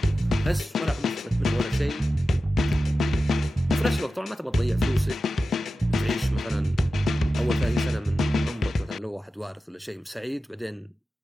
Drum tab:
HH |xxx-xxoxxxxxx-xx|x-x-xxo-xxx-x-x-|xxx-xxoxxxxxx-xx|x-x-xxo-xxx-x-x-|
SD |--o--o-o--oo-o--|--oo-o-o--oo----|--o-oo-o--oo-o--|-oo-oo-o--oo-o-o|
BD |o-oo--o---------|o-oo--o---------|o-oo--o---------|o--o--o------oo-|